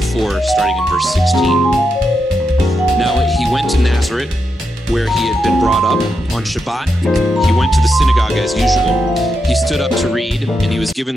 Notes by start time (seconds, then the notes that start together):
Already playing: D#3 G#3 C#4 F#4 A#4
0.00 A#1, hi-hat pedal, ride
0.18 snare, ride
0.29 C2, ride
0.34 D#5
0.47 F#5, ride
0.58 C#2 A#5, hi-hat pedal, ride
0.78 C#6
0.86 D#2 C6, ride
1.04 D#5, snare
1.15 F2 F#5, hi-hat pedal, ride
1.33 C#3 F#3 C4 F4 G#4 A#5, snare, ride
1.44 F#2, ride
1.48 C6
1.65 G#5
1.72 G#2, hi-hat pedal, ride
1.77 F5
1.91 ride
1.95 C#5
2.01 A#2 C5, ride
2.19 muted upright bass stroke
2.30 F#2, hi-hat pedal, ride
2.40 D#2
2.48 C#2, ride
2.58 F2 D#3 G#3 C#4 F#4 A#4, ride
2.79 F#5
2.87 C#2, hi-hat pedal, ride
2.97 A#1
3.05 F#1 F5, snare, ride
3.15 D#2, ride
3.34 G#5, kick
3.45 A#1, hi-hat pedal, ride
3.63 D#3 G#3 C#4 F#4 A#4, ride
3.73 C#2, ride
3.83 snare
3.93 snare
4.02 D#2, hi-hat pedal, ride
4.20 ride
4.31 C2, ride
4.59 A#1, hi-hat pedal, ride
4.77 ride
4.87 G#1, ride
5.05 A#5, snare
5.15 D#2, snare, hi-hat pedal, ride
5.33 G#5, kick, ride
5.44 F2 F#3 C4 F4 A#4 C#5, ride
5.53 C2
5.63 G#1 C6
5.72 F#2, hi-hat pedal, ride
5.90 F3 A#3 D#4 G#4 C5, ride
6.00 G#2, snare, ride
6.10 F2
6.18 C2, kick
6.28 A#2, hi-hat pedal, ride
6.38 G#2
6.48 F2
6.57 C3, ride
6.86 F2, hi-hat pedal, ride
7.04 F3 A#3 D#4 G#4 C5
7.16 G#2, ride
7.36 A#5
7.43 F2, snare, hi-hat pedal, ride
7.61 A5, kick
7.72 D2, ride
7.92 C6
7.99 C2, hi-hat pedal, ride
8.19 ride
8.28 A1 A3 D4 E4 F#4 C5, ride
8.46 muted upright bass stroke
8.56 F#1, hi-hat pedal, ride
8.61 F#5
8.76 snare, ride
8.86 G1 F3 A#3 E4 A4 C5, ride
8.91 G5
9.07 F5
9.15 A#1 E5, hi-hat pedal, ride
9.32 D5, muted upright bass stroke, ride
9.43 D2 E5, ride
9.62 D5, snare
9.72 F2 C5, hi-hat pedal, ride
9.90 F3 A#3 E4 A4 C5, snare, ride
9.94 D5
10.01 G2
10.30 A2, hi-hat pedal, ride
10.47 E3 A#3 A4 D5 F5
10.59 G2, ride
10.69 F2
10.78 D2
10.88 F2, hi-hat pedal, ride